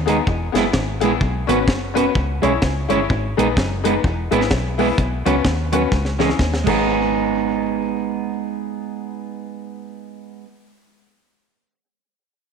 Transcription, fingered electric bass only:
0, 0, Header, 1, 2, 480
1, 0, Start_track
1, 0, Key_signature, 5, "minor"
1, 0, Tempo, 471698
1, 1229, Time_signature, 4, 2, 24, 8
1, 12741, End_track
2, 0, Start_track
2, 0, Title_t, "Fingered electric bass"
2, 0, Program_c, 0, 33
2, 0, Note_on_c, 0, 39, 106
2, 197, Note_off_c, 0, 39, 0
2, 282, Note_on_c, 0, 28, 111
2, 516, Note_off_c, 0, 28, 0
2, 550, Note_on_c, 0, 30, 84
2, 719, Note_off_c, 0, 30, 0
2, 754, Note_on_c, 0, 32, 95
2, 1032, Note_off_c, 0, 32, 0
2, 1032, Note_on_c, 0, 34, 92
2, 1200, Note_off_c, 0, 34, 0
2, 1234, Note_on_c, 0, 35, 101
2, 1472, Note_off_c, 0, 35, 0
2, 1509, Note_on_c, 0, 32, 82
2, 1709, Note_off_c, 0, 32, 0
2, 1709, Note_on_c, 0, 30, 87
2, 2117, Note_off_c, 0, 30, 0
2, 2194, Note_on_c, 0, 37, 95
2, 2431, Note_off_c, 0, 37, 0
2, 2479, Note_on_c, 0, 35, 92
2, 2644, Note_off_c, 0, 35, 0
2, 2675, Note_on_c, 0, 37, 94
2, 2911, Note_off_c, 0, 37, 0
2, 2957, Note_on_c, 0, 31, 85
2, 3123, Note_off_c, 0, 31, 0
2, 3161, Note_on_c, 0, 32, 110
2, 3395, Note_off_c, 0, 32, 0
2, 3439, Note_on_c, 0, 34, 84
2, 3604, Note_off_c, 0, 34, 0
2, 3632, Note_on_c, 0, 30, 106
2, 4038, Note_off_c, 0, 30, 0
2, 4113, Note_on_c, 0, 28, 109
2, 4350, Note_off_c, 0, 28, 0
2, 4398, Note_on_c, 0, 32, 96
2, 4563, Note_off_c, 0, 32, 0
2, 4592, Note_on_c, 0, 35, 95
2, 4998, Note_off_c, 0, 35, 0
2, 5072, Note_on_c, 0, 35, 111
2, 5309, Note_off_c, 0, 35, 0
2, 5356, Note_on_c, 0, 37, 79
2, 5521, Note_off_c, 0, 37, 0
2, 5545, Note_on_c, 0, 39, 100
2, 5954, Note_off_c, 0, 39, 0
2, 6025, Note_on_c, 0, 37, 99
2, 6434, Note_off_c, 0, 37, 0
2, 6507, Note_on_c, 0, 39, 91
2, 6746, Note_off_c, 0, 39, 0
2, 6789, Note_on_c, 0, 32, 90
2, 10620, Note_off_c, 0, 32, 0
2, 12741, End_track
0, 0, End_of_file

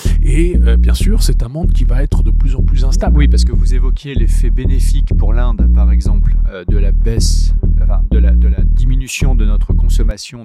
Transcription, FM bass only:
0, 0, Header, 1, 2, 480
1, 0, Start_track
1, 0, Tempo, 631579
1, 43, Time_signature, 4, 2, 24, 8
1, 7685, End_track
2, 0, Start_track
2, 0, Title_t, "FM bass"
2, 0, Program_c, 0, 39
2, 40, Note_on_c, 0, 27, 92
2, 350, Note_off_c, 0, 27, 0
2, 410, Note_on_c, 0, 34, 76
2, 711, Note_off_c, 0, 34, 0
2, 764, Note_on_c, 0, 27, 73
2, 1072, Note_off_c, 0, 27, 0
2, 1242, Note_on_c, 0, 27, 76
2, 1551, Note_off_c, 0, 27, 0
2, 1610, Note_on_c, 0, 27, 96
2, 1911, Note_off_c, 0, 27, 0
2, 1963, Note_on_c, 0, 27, 99
2, 2272, Note_off_c, 0, 27, 0
2, 2331, Note_on_c, 0, 34, 80
2, 2631, Note_off_c, 0, 34, 0
2, 2683, Note_on_c, 0, 27, 76
2, 2991, Note_off_c, 0, 27, 0
2, 3164, Note_on_c, 0, 27, 79
2, 3472, Note_off_c, 0, 27, 0
2, 3531, Note_on_c, 0, 27, 95
2, 3831, Note_off_c, 0, 27, 0
2, 3883, Note_on_c, 0, 27, 96
2, 4191, Note_off_c, 0, 27, 0
2, 4250, Note_on_c, 0, 34, 78
2, 4550, Note_off_c, 0, 34, 0
2, 4602, Note_on_c, 0, 27, 79
2, 4911, Note_off_c, 0, 27, 0
2, 5080, Note_on_c, 0, 27, 82
2, 5390, Note_off_c, 0, 27, 0
2, 5451, Note_on_c, 0, 27, 103
2, 5751, Note_off_c, 0, 27, 0
2, 5800, Note_on_c, 0, 27, 94
2, 6110, Note_off_c, 0, 27, 0
2, 6168, Note_on_c, 0, 34, 80
2, 6469, Note_off_c, 0, 34, 0
2, 6522, Note_on_c, 0, 27, 77
2, 6831, Note_off_c, 0, 27, 0
2, 7005, Note_on_c, 0, 27, 78
2, 7312, Note_off_c, 0, 27, 0
2, 7369, Note_on_c, 0, 27, 98
2, 7670, Note_off_c, 0, 27, 0
2, 7685, End_track
0, 0, End_of_file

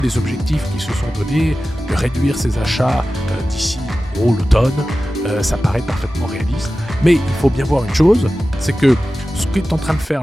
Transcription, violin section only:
0, 0, Header, 1, 2, 480
1, 0, Start_track
1, 0, Tempo, 500000
1, 1342, Time_signature, 4, 2, 24, 8
1, 9649, End_track
2, 0, Start_track
2, 0, Title_t, "Violin section"
2, 0, Program_c, 0, 48
2, 0, Note_on_c, 0, 66, 76
2, 0, Note_on_c, 0, 76, 68
2, 0, Note_on_c, 0, 81, 83
2, 362, Note_off_c, 0, 81, 0
2, 367, Note_off_c, 0, 76, 0
2, 368, Note_off_c, 0, 66, 0
2, 381, Note_on_c, 0, 55, 76
2, 381, Note_on_c, 0, 83, 78
2, 382, Note_on_c, 0, 78, 64
2, 1332, Note_off_c, 0, 78, 0
2, 1332, Note_off_c, 0, 83, 0
2, 1345, Note_on_c, 0, 76, 70
2, 1346, Note_on_c, 0, 86, 83
2, 2294, Note_off_c, 0, 76, 0
2, 2294, Note_off_c, 0, 86, 0
2, 2300, Note_on_c, 0, 74, 66
2, 2300, Note_on_c, 0, 81, 79
2, 2995, Note_off_c, 0, 55, 0
2, 3014, Note_off_c, 0, 74, 0
2, 3014, Note_off_c, 0, 81, 0
2, 3027, Note_on_c, 0, 66, 75
2, 3027, Note_on_c, 0, 76, 68
2, 3027, Note_on_c, 0, 81, 83
2, 4212, Note_off_c, 0, 76, 0
2, 4212, Note_off_c, 0, 81, 0
2, 4213, Note_off_c, 0, 66, 0
2, 4225, Note_on_c, 0, 55, 74
2, 4225, Note_on_c, 0, 78, 66
2, 4225, Note_on_c, 0, 83, 84
2, 5174, Note_off_c, 0, 78, 0
2, 5174, Note_off_c, 0, 83, 0
2, 5176, Note_on_c, 0, 86, 84
2, 5179, Note_on_c, 0, 76, 69
2, 6129, Note_off_c, 0, 86, 0
2, 6131, Note_off_c, 0, 76, 0
2, 6140, Note_on_c, 0, 74, 67
2, 6141, Note_on_c, 0, 81, 87
2, 6837, Note_off_c, 0, 55, 0
2, 6854, Note_off_c, 0, 74, 0
2, 6864, Note_on_c, 0, 66, 74
2, 6864, Note_on_c, 0, 76, 69
2, 8042, Note_off_c, 0, 81, 0
2, 8051, Note_off_c, 0, 66, 0
2, 8051, Note_off_c, 0, 76, 0
2, 8064, Note_on_c, 0, 78, 70
2, 8064, Note_on_c, 0, 83, 82
2, 8065, Note_on_c, 0, 55, 76
2, 9013, Note_off_c, 0, 78, 0
2, 9013, Note_off_c, 0, 83, 0
2, 9018, Note_on_c, 0, 86, 85
2, 9019, Note_on_c, 0, 76, 69
2, 9649, Note_off_c, 0, 55, 0
2, 9649, Note_off_c, 0, 76, 0
2, 9649, Note_off_c, 0, 86, 0
2, 9649, End_track
0, 0, End_of_file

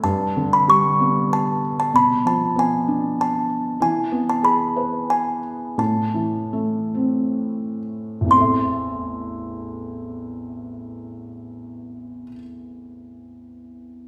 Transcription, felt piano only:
0, 0, Header, 1, 2, 480
1, 0, Start_track
1, 0, Key_signature, 0, "minor"
1, 0, Tempo, 628272
1, 25, Time_signature, 3, 2, 24, 8
1, 3385, Tempo, 677201
1, 4345, Tempo, 750000
1, 4825, Tempo, 834492
1, 5305, Tempo, 937500
1, 5785, Tempo, 969305
1, 8641, End_track
2, 0, Start_track
2, 0, Title_t, "Felt piano"
2, 0, Program_c, 0, 0
2, 0, Control_c, 0, 64, 127
2, 27, Note_on_c, 0, 43, 54
2, 34, Control_c, 0, 64, 0
2, 188, Control_c, 0, 64, 127
2, 281, Note_on_c, 0, 50, 44
2, 517, Note_on_c, 0, 55, 47
2, 763, Note_on_c, 0, 59, 50
2, 1215, Note_off_c, 0, 50, 0
2, 1447, Note_off_c, 0, 43, 0
2, 1449, Note_off_c, 0, 55, 0
2, 1458, Note_off_c, 0, 59, 0
2, 1478, Note_on_c, 0, 47, 55
2, 1489, Control_c, 0, 64, 0
2, 1599, Control_c, 0, 64, 127
2, 1718, Note_on_c, 0, 53, 44
2, 1955, Note_on_c, 0, 59, 45
2, 2199, Note_on_c, 0, 62, 48
2, 2641, Note_off_c, 0, 53, 0
2, 2874, Note_off_c, 0, 47, 0
2, 2877, Note_off_c, 0, 59, 0
2, 2886, Note_off_c, 0, 62, 0
2, 2906, Note_on_c, 0, 52, 55
2, 2915, Control_c, 0, 64, 0
2, 3063, Control_c, 0, 64, 127
2, 3148, Note_on_c, 0, 59, 48
2, 3384, Note_on_c, 0, 68, 50
2, 3620, Note_on_c, 0, 71, 46
2, 4070, Note_off_c, 0, 59, 0
2, 4317, Note_off_c, 0, 52, 0
2, 4317, Note_off_c, 0, 68, 0
2, 4327, Note_off_c, 0, 71, 0
2, 4339, Note_on_c, 0, 45, 50
2, 4354, Control_c, 0, 64, 0
2, 4480, Control_c, 0, 64, 127
2, 4573, Note_on_c, 0, 52, 44
2, 4821, Note_on_c, 0, 57, 47
2, 5061, Note_on_c, 0, 60, 42
2, 5515, Note_off_c, 0, 52, 0
2, 5736, Note_on_c, 0, 33, 44
2, 5755, Note_on_c, 0, 40, 38
2, 5763, Note_off_c, 0, 45, 0
2, 5764, Note_off_c, 0, 57, 0
2, 5766, Note_off_c, 0, 60, 0
2, 5773, Note_on_c, 0, 60, 36
2, 5792, Control_c, 0, 64, 0
2, 5793, Note_on_c, 0, 64, 37
2, 5815, Note_on_c, 0, 69, 37
2, 5833, Note_on_c, 0, 76, 48
2, 5888, Control_c, 0, 64, 127
2, 7728, Note_off_c, 0, 33, 0
2, 7746, Note_off_c, 0, 40, 0
2, 7764, Note_off_c, 0, 60, 0
2, 7783, Note_off_c, 0, 64, 0
2, 7805, Note_off_c, 0, 69, 0
2, 7823, Note_off_c, 0, 76, 0
2, 8641, End_track
0, 0, End_of_file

